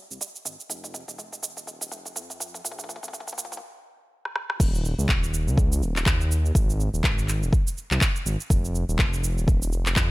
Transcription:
0.11 detuned saw bass C2, shaker
0.21 mid tom, shaker
0.36 shaker
0.45 detuned saw bass G#1, mid tom, shaker
0.60 shaker
0.70 detuned saw bass F1, mid tom, shaker
0.84 mid tom, shaker
0.94 mid tom, shaker
1.08 detuned saw bass D#1, mid tom, shaker
1.18 detuned saw bass F1, mid tom, shaker
1.32 mid tom, shaker
1.43 mid tom, shaker
1.57 detuned saw bass D#1, mid tom, shaker
1.67 mid tom, shaker
1.81 mid tom, shaker
1.91 detuned saw bass F1, mid tom, shaker
2.05 mid tom, shaker
2.16 detuned saw bass F2, mid tom, shaker
2.30 mid tom, shaker
2.40 mid tom, shaker
2.54 mid tom, shaker
2.65 detuned saw bass A#1, mid tom, shaker
2.72 mid tom
2.79 mid tom, shaker
2.84 mid tom
2.89 mid tom, shaker
2.96 mid tom
3.03 detuned saw bass G#1, mid tom, shaker
3.08 mid tom
3.13 detuned saw bass A#1, mid tom, shaker
3.20 mid tom
3.27 mid tom, shaker
3.33 mid tom
3.38 mid tom, shaker
3.45 mid tom
3.52 detuned saw bass G#1, mid tom, shaker
3.57 mid tom
4.25 cross-stick
4.36 cross-stick
4.50 cross-stick
4.60 detuned saw bass D#1, kick, crash, shaker
4.75 shaker
4.85 shaker
4.98 detuned saw bass C#2, shaker
5.09 detuned saw bass D#1, kick, clap, shaker
5.24 shaker
5.34 shaker
5.47 detuned saw bass C#2, shaker
5.58 kick, shaker
5.72 shaker
5.82 detuned saw bass D#1, shaker
5.96 clap, shaker
6.06 detuned saw bass D#2, kick, clap, shaker
6.21 shaker
6.31 shaker
6.45 shaker
6.55 detuned saw bass G#1, kick, shaker
6.70 shaker
6.80 shaker
6.94 detuned saw bass D#1, shaker
7.04 detuned saw bass G#1, kick, clap, shaker
7.19 shaker
7.28 clap, shaker
7.42 detuned saw bass D#1, shaker
7.53 kick, shaker
7.67 shaker
7.78 shaker
7.91 detuned saw bass C2, clap, shaker
8.01 kick, clap, shaker
8.16 shaker
8.26 detuned saw bass G#1, shaker
8.40 shaker
8.50 detuned saw bass F1, kick, shaker
8.65 shaker
8.75 shaker
8.89 detuned saw bass D#1, shaker
8.99 detuned saw bass F1, kick, clap, shaker
9.14 shaker
9.24 shaker
9.38 detuned saw bass D#1, shaker
9.48 kick, shaker
9.62 shaker
9.72 detuned saw bass F1, shaker
9.86 clap, shaker
9.96 detuned saw bass F2, kick, clap, shaker

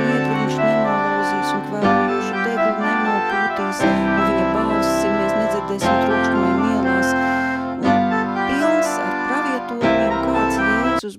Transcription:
Already playing: upright bass D2, nylon-string guitar D3 A3 C4 F#4, bandoneon C4 D4 F#4
0.07 bandoneon A4 A5
0.33 bandoneon F#4 F#5
0.58 bandoneon E4 E5
0.85 bandoneon D4 D5
1.81 upright bass G1, nylon-string guitar G3 B3 F4, bandoneon B3 D4 F4 G4 D5
2.07 bandoneon A4 A5
2.32 bandoneon G4 G5
2.57 bandoneon E4 E5
2.80 bandoneon D4 D5
3.04 bandoneon A4 A5
3.28 bandoneon G4 G5
3.49 bandoneon E5
3.54 bandoneon D4 D5
3.79 upright bass C2, nylon-string guitar C3 E3 G3 D4, bandoneon C4 D4 E4 C5
3.83 nylon-string guitar E4
4.04 bandoneon G4 G5
4.17 bandoneon E4 E5
4.56 bandoneon D4 D5
4.69 bandoneon E4 E5
5.81 upright bass F2, nylon-string guitar C3 F3 A3 C4 F4, bandoneon A3 C4 F4 C5
5.85 bandoneon C4
6.08 bandoneon G4 G5
6.33 bandoneon F4 F5
6.57 bandoneon D4 D5
6.83 bandoneon C4 C5
7.83 upright bass G1, nylon-string guitar G3 B3 F4, bandoneon G3 B3 D4 F4 D5
8.10 bandoneon A4 A5
8.35 bandoneon G4 G5
8.60 bandoneon E4 E5
8.84 bandoneon D4 D5
9.81 upright bass C2, nylon-string guitar C3 E3 A#3 C4 E4, bandoneon A#3 C4 E4 E5
10.10 bandoneon A#4 A#5
10.34 bandoneon A4 A5
10.58 bandoneon G4 G5
10.83 bandoneon E4 E5

